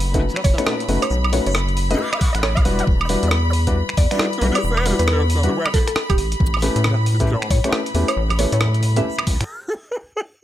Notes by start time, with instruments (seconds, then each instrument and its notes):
Already playing: analog synth bass F#1, violin section B5
0.00 open hi-hat
0.14 grand piano A3 C#4 D#4 F#4 B4, kick, closed hi-hat
0.36 finger snap
0.44 analog synth bass F#1, synth pluck C#5, kick, open hi-hat
0.58 grand piano A3 C#4 D#4 F#4 B4, synth pluck C#5, finger snap, closed hi-hat
0.67 cross-stick
0.80 closed hi-hat
0.89 analog synth bass F#1, grand piano A3 C#4 D#4 F#4 B4, open hi-hat
1.02 synth pluck C#5, closed hi-hat, high woodblock
1.11 analog synth bass B1
1.24 high woodblock
1.33 grand piano A3 C#4 D#4 F#4 B4, synth pluck C#5, open hi-hat
1.46 analog synth bass F#1, synth pluck C#5, closed hi-hat
1.55 cross-stick
1.69 closed hi-hat
1.77 open hi-hat
1.91 grand piano A3 C#4 D#4 F#4 B4, synth pluck D#5, closed hi-hat
2.13 finger snap, high woodblock
2.21 kick, open hi-hat
2.35 analog synth bass A1, finger snap, closed hi-hat
2.43 synth pluck C#5, cross-stick
2.57 analog synth bass B1, kick, closed hi-hat, high woodblock
2.65 analog synth bass E1, grand piano G3 D4 E4 F#4 B4, open hi-hat
2.79 closed hi-hat
2.87 analog synth bass E1, kick
3.01 high woodblock
3.09 grand piano G3 D4 E4 F#4 B4, open hi-hat
3.23 analog synth bass E2, closed hi-hat
3.31 cross-stick
3.53 open hi-hat
3.67 grand piano G3 D4 E4 F#4 B4, kick, closed hi-hat
3.89 finger snap
3.97 analog synth bass E2, synth pluck D5, kick, open hi-hat
4.11 grand piano G3 D4 E4 F#4 B4, synth pluck D5, finger snap, closed hi-hat
4.19 cross-stick
4.33 closed hi-hat
4.41 analog synth bass B1, grand piano G3 D4 E4 F#4 B4, open hi-hat
4.55 synth pluck D5, closed hi-hat, high woodblock
4.64 analog synth bass E1
4.77 high woodblock
4.86 grand piano G3 D4 E4 F#4 B4, open hi-hat
4.99 analog synth bass E2, synth pluck B4, closed hi-hat
5.08 synth pluck B4, cross-stick
5.30 open hi-hat
5.43 grand piano G3 D4 E4 F#4 B4, closed hi-hat
5.66 finger snap, high woodblock
5.74 synth pluck A4, kick, open hi-hat
5.87 synth pluck A4, finger snap, closed hi-hat
5.96 cross-stick
6.10 analog synth bass D1, synth pluck G4, kick, closed hi-hat, high woodblock
6.18 analog synth bass A1, open hi-hat
6.32 closed hi-hat
6.40 analog synth bass A1, kick
6.54 high woodblock
6.62 grand piano A3 C#4 E4 G4 B4, open hi-hat
6.76 analog synth bass A2, closed hi-hat
6.84 cross-stick
7.06 open hi-hat
7.20 grand piano A3 C#4 E4 G4 B4, kick, closed hi-hat
7.42 finger snap
7.50 analog synth bass A2, synth pluck C#5, kick, open hi-hat
7.64 grand piano A3 C#4 E4 G4 B4, synth pluck C#5, finger snap, closed hi-hat
7.73 cross-stick
7.86 closed hi-hat
7.95 analog synth bass E2, grand piano A3 C#4 E4 G4 B4, open hi-hat
8.08 synth pluck C#5, closed hi-hat, high woodblock
8.17 analog synth bass A1
8.30 closed hi-hat, high woodblock
8.39 grand piano A3 C#4 E4 G4 B4, synth pluck C#5, open hi-hat
8.52 analog synth bass A2, synth pluck C#5, closed hi-hat
8.61 cross-stick
8.74 closed hi-hat
8.83 open hi-hat
8.96 grand piano A3 C#4 E4 G4 B4, synth pluck E5, closed hi-hat
9.19 finger snap, high woodblock
9.27 analog synth bass C#2, kick, open hi-hat
9.41 analog synth bass A2, finger snap, closed hi-hat